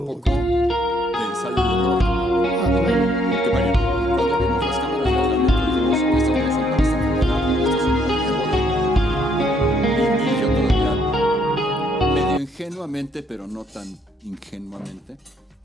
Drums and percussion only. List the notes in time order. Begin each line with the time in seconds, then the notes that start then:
0.26 kick, floor tom
1.57 floor tom
2.00 kick, floor tom
2.66 floor tom
3.53 floor tom
3.75 kick, floor tom
4.40 floor tom
5.05 floor tom
5.49 kick, floor tom
6.13 floor tom
6.79 kick
7.01 floor tom
7.22 kick, floor tom
7.87 floor tom
8.53 floor tom
8.96 kick, floor tom
9.61 floor tom
10.48 floor tom
10.70 kick, floor tom
12.01 floor tom